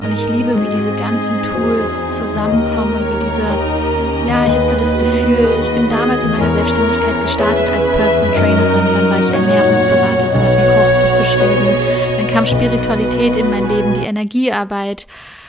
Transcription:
0.00 0.36 G#2 soft
0.00 0.51 G#2 soft
0.00 0.51 B3 soft
0.00 0.52 B3 soft
0.00 0.50 G#4 soft
0.00 0.51 G#4 soft
0.00 2.36 G#4 soft
0.00 0.55 A#4 medium
0.00 0.56 A#4 soft
0.00 0.54 D#5 soft
0.04 0.55 D#4 soft
0.37 2.48 G#2 soft
0.42 2.50 C4 soft
0.46 2.42 D#4 soft
0.51 1.53 C4 soft
0.51 2.54 F#4 soft
0.51 1.04 F#4 soft
0.51 2.52 G#4 medium
0.55 1.52 G#2 soft
0.55 1.51 G#2 soft
0.55 2.53 G#4 medium
0.55 1.53 D#5 soft
1.04 2.52 D#4 soft
1.54 2.53 E2 soft
1.54 2.04 C#4 soft
1.54 2.49 F#4 soft
1.54 2.53 C5 soft
1.54 2.49 C5 soft
2.04 2.52 C4 soft
2.34 4.26 D#3 soft
2.38 4.44 C#4 soft
2.43 4.36 D#4 soft
2.48 4.42 D#2 soft
2.48 3.47 A#3 soft
2.48 4.48 G4 soft
2.48 3.47 G4 soft
2.48 4.46 A#4 medium
2.48 3.00 D#5 soft
2.52 4.46 D#2 soft
2.52 4.16 A#4 medium
3.00 3.49 C#5 soft
3.49 3.96 D#4 medium
3.49 4.44 G4 soft
3.49 4.43 G4 soft
3.49 4.43 C#5 soft
3.49 5.42 D#5 soft
3.97 4.45 C#4 soft
4.28 6.36 D#3 soft
4.33 6.38 B3 soft
4.37 6.40 D#4 soft
4.41 6.30 G#4 soft
4.41 5.87 B4 medium
4.46 6.37 D#2 soft
4.46 6.38 D#2 medium
4.46 6.37 B3 medium
4.46 4.95 G#4 medium
4.46 5.89 B4 medium
4.96 6.41 F#4 medium
5.43 6.37 G#4 soft
5.43 6.37 B4 soft
5.43 5.91 D#5 medium
5.91 6.39 G#4 medium
5.91 6.41 G#4 medium
5.91 6.40 D#5 medium
6.22 8.30 E3 soft
6.27 8.21 C#4 soft
6.31 8.35 G#4 soft
6.40 8.32 E2 medium
6.40 8.32 E2 soft
6.40 6.89 C#4 medium
6.40 7.37 E4 medium
6.40 7.38 A#4 medium
6.40 7.36 A#4 medium
6.40 7.38 C#5 medium
6.90 8.33 C#4 medium
7.38 8.36 G#4 medium
7.38 8.32 G#4 soft
7.38 8.38 B4 medium
7.38 8.36 B4 medium
7.38 8.32 C#5 soft
7.38 7.86 E5 medium
7.88 8.35 E5 medium
8.18 10.29 F#2 soft
8.22 10.31 C#4 soft
8.27 10.24 D#4 soft
8.31 10.29 F#4 soft
8.35 9.34 F#2 medium
8.35 10.31 F#2 medium
8.35 9.33 D#4 medium
8.35 8.84 F#4 medium
8.35 9.35 A#4 medium
8.35 9.34 A#4 medium
8.35 9.35 D#5 medium
8.87 10.32 F#4 medium
9.33 10.32 A#2 medium
9.33 9.83 D#4 medium
9.33 10.31 F#4 soft
9.33 10.34 C#5 medium
9.33 10.33 C#5 medium
9.33 10.31 C#5 soft
9.33 10.34 F#5 medium
9.84 10.35 C#4 medium
10.17 12.32 B2 soft
10.21 12.36 B3 soft
10.25 12.40 D#4 soft
10.30 12.45 F#4 soft
10.34 12.47 B1 soft
10.34 12.47 B2 medium
10.34 12.48 B3 medium
10.34 11.38 F#4 medium
10.34 12.16 C#5 loud
10.34 12.48 C#5 medium
10.34 11.38 F#5 medium
11.39 12.47 F#4 soft
11.39 11.95 G#4 medium
11.39 12.47 B4 soft
11.39 12.51 D#5 soft
11.95 12.50 F#4 soft
12.33 14.05 B2 soft
12.37 14.05 B3 soft
12.41 14.05 D#4 soft
12.46 14.05 F#4 soft
12.50 14.05 B1 soft
12.50 14.05 B2 soft
12.50 14.05 B3 soft
12.50 14.05 F#4 soft
12.50 14.05 B4 medium
12.50 13.51 D#5 soft
13.64 14.05 F#4 soft
13.64 14.05 B4 soft
13.64 14.05 G#5 soft

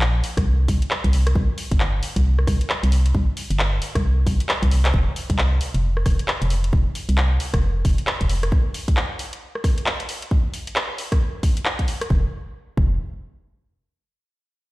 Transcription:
0.00 0.22 A#1 medium
0.00 clap loud
0.24 open hi-hat loud
0.37 0.67 C2 medium
0.37 kick loud
0.37 cross-stick medium
0.37 closed hi-hat medium
0.68 0.81 C2 medium
0.68 kick medium
0.68 open hi-hat loud
0.82 closed hi-hat medium
0.91 clap loud
1.04 1.34 C2 medium
1.04 kick medium
1.04 closed hi-hat medium
1.13 open hi-hat loud
1.27 cross-stick medium
1.27 closed hi-hat medium
1.35 1.48 C2 loud
1.35 kick loud
1.58 open hi-hat loud
1.71 2.01 G1 medium
1.71 kick loud
1.71 closed hi-hat medium
1.80 clap loud
2.03 open hi-hat loud
2.16 2.46 C2 medium
2.16 kick medium
2.16 closed hi-hat medium
2.39 cross-stick medium
2.47 2.60 C2 loud
2.47 kick medium
2.47 cross-stick soft
2.47 open hi-hat loud
2.61 closed hi-hat medium
2.70 clap loud
2.83 3.13 C2 medium
2.83 closed hi-hat medium
2.92 open hi-hat loud
3.06 closed hi-hat medium
3.15 3.27 C2 loud
3.15 kick loud
3.37 open hi-hat loud
3.50 3.80 G1 medium
3.50 closed hi-hat medium
3.59 clap loud
3.82 open hi-hat loud
3.95 4.25 C2 medium
3.95 kick loud
3.95 cross-stick medium
3.95 closed hi-hat medium
4.27 4.39 C2 loud
4.27 kick medium
4.27 open hi-hat loud
4.40 closed hi-hat medium
4.49 clap loud
4.63 4.92 C2 loud
4.63 kick medium
4.63 closed hi-hat medium
4.71 open hi-hat loud
4.85 clap medium
4.85 closed hi-hat medium
4.94 5.06 F1 loud
4.94 kick loud
5.16 open hi-hat loud
5.30 5.60 C2 medium
5.30 kick loud
5.30 closed hi-hat medium
5.38 clap loud
5.61 open hi-hat loud
5.74 6.04 F1 medium
5.74 closed hi-hat medium
5.97 cross-stick medium
6.06 6.18 F1 medium
6.06 kick loud
6.06 cross-stick medium
6.06 open hi-hat loud
6.19 closed hi-hat medium
6.28 clap loud
6.42 6.71 F1 medium
6.42 closed hi-hat medium
6.50 open hi-hat loud
6.64 closed hi-hat medium
6.73 6.85 F1 loud
6.73 kick loud
6.95 open hi-hat loud
7.09 7.39 C2 medium
7.09 closed hi-hat medium
7.18 clap loud
7.40 open hi-hat loud
7.54 7.83 F1 medium
7.54 kick loud
7.54 cross-stick medium
7.54 closed hi-hat medium
7.85 7.97 F1 medium
7.85 kick loud
7.85 open hi-hat loud
7.98 closed hi-hat medium
8.07 clap loud
8.21 8.51 F1 medium
8.21 kick medium
8.21 closed hi-hat medium
8.29 open hi-hat loud
8.43 cross-stick medium
8.43 closed hi-hat medium
8.52 kick loud
8.74 open hi-hat loud
8.88 kick loud
8.88 closed hi-hat medium
8.97 clap loud
9.19 open hi-hat loud
9.33 closed hi-hat medium
9.55 cross-stick medium
9.64 kick loud
9.64 cross-stick medium
9.64 open hi-hat loud
9.78 closed hi-hat medium
9.86 clap loud
10.00 closed hi-hat medium
10.09 open hi-hat loud
10.22 closed hi-hat medium
10.31 kick loud
10.54 open hi-hat medium
10.67 closed hi-hat medium
10.76 clap loud
10.98 open hi-hat medium
11.12 kick loud
11.12 cross-stick medium
11.12 closed hi-hat medium
11.43 kick loud
11.43 open hi-hat loud
11.57 closed hi-hat medium
11.65 clap loud
11.79 kick medium
11.79 closed hi-hat medium
11.88 open hi-hat medium
12.01 cross-stick medium
12.01 closed hi-hat medium
12.10 12.25 F1 loud
12.10 kick loud
12.77 12.98 F1 loud
12.77 kick loud

